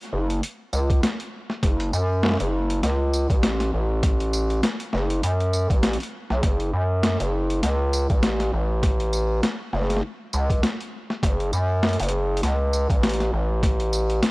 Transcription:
0.00 closed hi-hat
0.13 F#1
0.30 closed hi-hat
0.43 closed hi-hat
0.73 C#2, tambourine
0.90 kick, closed hi-hat
1.03 snare, closed hi-hat
1.20 closed hi-hat
1.50 snare
1.63 F#1, kick, snare, closed hi-hat
1.80 closed hi-hat
1.93 F#2, tambourine
2.23 snare
2.26 snare
2.29 snare
2.32 snare
2.33 snare
2.37 F#1, snare, closed hi-hat
2.70 closed hi-hat
2.83 C#2, snare, closed hi-hat
3.13 tambourine
3.30 A1, kick, closed hi-hat
3.43 snare, closed hi-hat
3.60 snare, closed hi-hat
3.74 A1
4.03 kick, snare, closed hi-hat
4.20 closed hi-hat
4.33 tambourine
4.50 closed hi-hat
4.63 snare, closed hi-hat
4.80 closed hi-hat
4.93 F#1, snare
5.10 closed hi-hat
5.23 F#2, closed hi-hat
5.40 closed hi-hat
5.53 tambourine
5.70 A1, kick, closed hi-hat
5.83 snare, closed hi-hat
5.93 closed hi-hat
6.00 closed hi-hat
6.03 closed hi-hat
6.30 B1, snare
6.43 F#1, kick, snare, closed hi-hat
6.60 closed hi-hat
6.73 F#2
7.03 snare, closed hi-hat
7.20 F#1, closed hi-hat
7.50 closed hi-hat
7.63 C#2, snare, closed hi-hat
7.93 tambourine
8.10 A1, kick, closed hi-hat
8.23 snare, closed hi-hat
8.40 snare, closed hi-hat
8.53 A1
8.83 kick, snare, closed hi-hat
9.00 closed hi-hat
9.13 tambourine
9.43 snare, closed hi-hat
9.73 F#1, snare
9.81 snare
9.90 snare, closed hi-hat
9.97 snare
10.33 C#2, tambourine
10.50 kick, closed hi-hat
10.63 snare, closed hi-hat
10.81 closed hi-hat
11.10 snare
11.23 F#1, kick, snare, closed hi-hat
11.40 closed hi-hat
11.53 F#2, tambourine
11.83 snare, closed hi-hat
11.89 closed hi-hat
11.93 closed hi-hat
12.00 F#1, closed hi-hat
12.03 closed hi-hat
12.09 closed hi-hat
12.37 closed hi-hat
12.43 C#2, snare, closed hi-hat
12.73 tambourine
12.90 A1, kick, closed hi-hat
13.03 snare, closed hi-hat
13.09 closed hi-hat
13.14 closed hi-hat
13.20 snare, closed hi-hat
13.33 A1
13.63 kick, snare, closed hi-hat
13.80 closed hi-hat
13.93 tambourine
14.10 closed hi-hat
14.23 snare, closed hi-hat

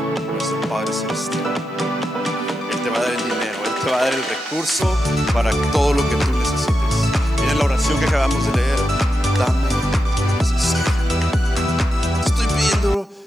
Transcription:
Already playing: C#3 E3 A3 C#4 E4 A4 C#5 C#6, riser
0.17 A3 C#4 E4 A4 E5 E6, kick, snare
0.28 E3 A3 C#4 A4
0.40 A3 C#4 E4 A4 C#5 C#6, open hi-hat
0.63 E3 A3 C#4 A4, kick, snare
0.75 A3 C#4 E4 A4 C#5 C#6
0.87 open hi-hat
1.09 D3 G3 B3 D4 G4 B4 D5 D6, kick, snare
1.33 snare, open hi-hat
1.44 G3 B3 D4 G4 B4 E5 E6
1.56 kick, snare
1.79 G3 B3 D4 G4 B4 D5 D6, snare, open hi-hat
2.03 B3 D4 G4 B4 E5 E6, kick, snare
2.14 G3 B3 D4 B4
2.26 B3 D4 G4 B4 D5 D6, snare, open hi-hat
2.49 G3 B3 D4 B4, kick, snare
2.61 B3 D4 G4 B4 D5 D6
2.73 snare, open hi-hat
2.95 E3 G3 B3 E4 G4 B4 E5 E6, kick, snare
3.08 snare
3.19 snare, open hi-hat
3.30 G3 B3 E4 G4 B4 F#5 F#6, snare
3.42 kick, snare
3.54 snare
3.65 G3 B3 E4 G4 B4 E5 E6, snare, open hi-hat
3.77 snare
3.89 B3 E4 G4 B4 F#5 F#6, kick, snare, reverse cymbal
3.95 snare
4.00 G3 B3 E4 B4, snare
4.06 snare
4.12 B3 E4 G4 B4 F#5 F#6, snare, open hi-hat
4.18 snare
4.24 snare
4.30 snare
4.36 snare
4.47 snare
4.70 snare
4.82 D3 F#3 A3 D4 F#4 A4 D5 D6, kick, crash, impact, cabasa
5.05 D2, open hi-hat, cabasa
5.17 A3 D4 F#4 A4 E5 E6, cabasa
5.28 kick, clap, cabasa
5.40 cabasa
5.52 D2 A3 D4 F#4 A4 D5 D6, open hi-hat, cabasa
5.63 finger snap, cabasa
5.75 A3 D4 F#4 A4 E5 E6, kick, cabasa
5.98 D2 A3 D4 F#4 A4 D5 D6, open hi-hat, cabasa
6.10 D2, cabasa
6.21 kick, clap, cabasa
6.33 A3 D4 F#4 A4 D5 D6
6.45 D2, open hi-hat, cabasa
6.57 cabasa
6.68 C#3 E3 A3 C#4 E4 A4 C#5 C#6, kick, cabasa
6.91 A1, open hi-hat, cabasa
7.03 A3 C#4 E4 A4 E5 E6, cabasa
7.14 kick, clap, cabasa
7.26 cabasa
7.38 A1 A3 C#4 E4 A4 C#5 C#6, open hi-hat, cabasa
7.49 finger snap, cabasa
7.61 A3 C#4 E4 A4 E5 E6, kick, cabasa
7.84 A1 A3 C#4 E4 A4 C#5 C#6, open hi-hat, cabasa
7.96 A1, cabasa
8.08 kick, clap, cabasa
8.19 A3 C#4 E4 A4 C#5 C#6
8.31 A1, open hi-hat, cabasa
8.43 cabasa
8.54 B2 D3 G3 B3 D4 G4 B4 D5 D6, kick, cabasa
8.77 G1, open hi-hat, cabasa
8.89 B3 D4 G4 B4 E5 E6, cabasa
9.01 kick, clap, cabasa
9.12 cabasa
9.24 G1 B3 D4 G4 B4 D5 D6, open hi-hat, cabasa
9.36 finger snap, cabasa
9.47 B3 D4 G4 B4 E5 E6, kick, cabasa
9.70 G1 B3 D4 G4 B4 D5 D6, open hi-hat, cabasa
9.82 G1, cabasa
9.94 kick, clap, cabasa
10.05 B3 D4 G4 B4 D5 D6
10.17 G1, open hi-hat, cabasa
10.29 cabasa
10.40 E3 G3 B3 E4 G4 B4 E5 E6, kick, cabasa
10.63 E2, open hi-hat, cabasa
10.75 B3 E4 G4 B4 F#5 F#6, cabasa
10.87 kick, clap, cabasa
10.98 cabasa
11.10 E2 B3 E4 G4 B4 E5 E6, open hi-hat, cabasa
11.22 finger snap, cabasa
11.33 B3 E4 G4 B4 F#5 F#6, kick, cabasa
11.45 cabasa
11.56 E2 B3 E4 G4 B4 E5 E6, clap, open hi-hat, cabasa
11.68 E2, cabasa
11.80 kick, clap, cabasa
11.91 B3 E4 G4 B4 E5 E6
12.03 E2, open hi-hat, cabasa
12.15 cabasa
12.26 A2 D3 F#3 A3 D4 F#4 A4 D5 D6, kick, cabasa
12.49 D2, open hi-hat, cabasa
12.61 A3 D4 F#4 A4 E5 E6, cabasa
12.73 kick, clap, cabasa
12.84 cabasa

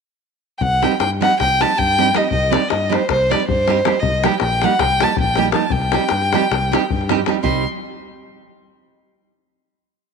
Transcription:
0.58 C2 F#5 G5, davul low
0.82 G3 C4 D#4 G4 G5, davul high
0.92 davul high
1.00 G2 G5, davul high
1.21 G3 C4 D#4 G4 F#5, davul high
1.40 C2 G5, davul high, davul low
1.61 G3 C4 D#4 G4 A5, davul high
1.69 davul high
1.78 G2 G5, davul low
1.98 G3 C4 D#4 G4, davul high
2.06 davul high
2.14 G3 C4 D#4 G4 D#5, davul high
2.30 C2 D#5, davul low
2.50 G3 C4 D#4 G4 D5, davul high
2.62 davul high
2.69 G2 D#5, davul high
2.89 G3 C4 D#4 G4 C5, davul high
3.09 C2 C5, davul high, davul low
3.30 G3 C4 D#4 G4 D5, davul high
3.40 davul high
3.48 G2 C5, davul low
3.67 G3 C4 D#4 G4, davul high
3.77 davul high
3.85 G3 C4 D#4 G4, davul high
3.99 C2 D#5, davul low
4.23 G3 A#3 D#4 G4 G5, davul high
4.32 davul high
4.40 A#1 G5, davul high
4.61 G3 A#3 D#4 G4 F#5, davul high
4.79 C2 G5, davul high, davul low
5.00 G3 A#3 D#4 G4 A5, davul high
5.08 davul high
5.17 A#1 G5, davul low
5.35 G3 A#3 D#4 G4, davul high
5.45 davul high
5.52 G3 A#3 D#4 G4 A5, davul high
5.70 C2 G5, davul low
5.82 davul high
5.92 G3 C4 D#4 G4, davul high
6.01 davul high
6.09 G2, davul high
6.22 davul high
6.33 G3 C4 D#4 G4, davul high
6.43 davul high
6.51 C2, davul high
6.72 G3 C4 D#4 G4, davul high
6.82 davul high
6.90 G2, davul low
7.01 davul high
7.09 G3 C4 D#4 G4, davul high
7.26 G3 C4 D#4 G4, davul high
7.43 C2 G3 C4 D#4 G4 C6, davul low

